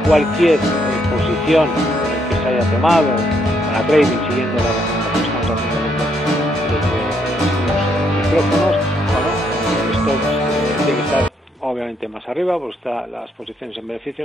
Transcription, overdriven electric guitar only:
X:1
M:4/4
L:1/16
Q:1/4=106
K:Emix
V:1 name="Overdriven electric guitar"
G,2 B,2 G,2 B,2 G2 E2 G,2 B,2 | G,2 B,2 G,2 B,2 G2 E2 G,2 B,2 | [K:Amix] [A,,E,A,CE]3 [A,CE] [A,,E,A,CE] [A,CE]2 [A,CE] [D,A,DF] [A,DF] [D,A,DF]2 [D,A,DF] [A,DF] [D,A,DF] [A,DF] | [B,,F,B,^DF]3 [B,DF] [B,,F,B,DF] [B,DF] [G,,=D,G,B,=DG] [G,B,DG]2 [G,B,DG] [G,B,DG]2 [G,,D,G,B,DG] [G,B,DG] [G,B,DG] [G,B,DG] |
[A,,E,A,CE]3 [A,CE] [A,,E,A,CE] [A,CE]2 [A,CE] [D,A,DF] [A,DF] [D,A,DF]2 [D,A,DF] [A,DF] [D,A,DF] [A,DF] |]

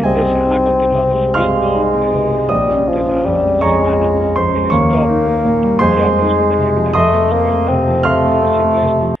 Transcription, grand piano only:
X:1
M:6/8
L:1/16
Q:3/8=53
K:Ab
V:1 name="Grand piano"
[Aea]6 [fc'f']6 | [ee']6 [dbd']4 [cc']2 | [dd']6 [cac']6 | [ec'e']6 [fc'f']4 z2 |]
V:2 name="Grand piano" clef=bass
C,, C E C C, A, C, C E C C, A, | B,,, D F D F,, A, F,, D F D F,, A, | E,, B, E B, B,, G, F,, A, E A, C, F, | F,, =A, C A, C, F, C, A, C A, C, F, |]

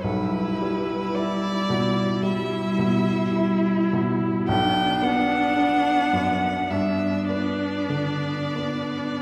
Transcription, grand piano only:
X:1
M:4/4
L:1/8
Q:1/4=53
K:Edor
V:1 name="Grand piano" clef=bass
B,,, G, E B,, G, B,, E B,, | B,,, B, D F,, G,, B, D, B, |]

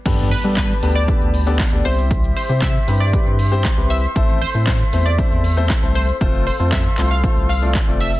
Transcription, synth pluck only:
X:1
M:4/4
L:1/16
Q:1/4=117
K:C
V:1 name="Synth pluck"
z2 B z B z2 d3 z4 c z | z2 c z e z2 d3 z4 e z | z2 c z c z2 d3 z4 c z | z2 c z e z2 f z2 f2 z2 e z |]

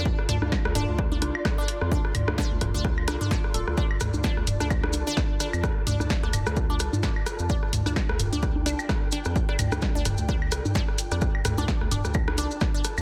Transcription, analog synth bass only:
X:1
M:4/4
L:1/16
Q:"Swing 16ths" 1/4=129
K:Dm
V:1 name="Analog synth bass" clef=bass
z2 D,, D,, z D,, D,,, D,,3 C,, z4 F,, | z2 D,, D,, z D,, D,,, D,,3 C,, z3 D,,, D,, | z2 D,, D,, z D,, D,,, D,,3 C,, z4 F,, | z2 D,, D,, z D,, D,,, D,,3 C,, z4 F,, |
z2 D,, D,, z D,, D,,, D,,3 C,, z4 F,, | z2 D,, D,, z D,, D,,, D,,3 C,, z4 F,, | z2 D,, D,, z D,, D,,, D,,3 C,, z4 F,, |]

